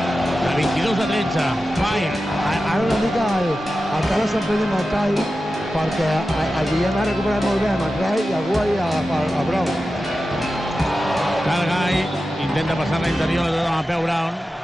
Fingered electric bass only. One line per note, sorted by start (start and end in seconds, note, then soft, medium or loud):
0.00 0.76 F2 loud
1.77 2.08 G2 medium
2.13 3.39 G2 loud
4.03 5.28 G#2 medium
6.29 6.60 C2 loud
6.66 7.91 C2 loud
8.54 9.80 F2 medium
10.79 11.11 G2 loud
11.16 12.42 G2 loud
13.05 13.40 C2 medium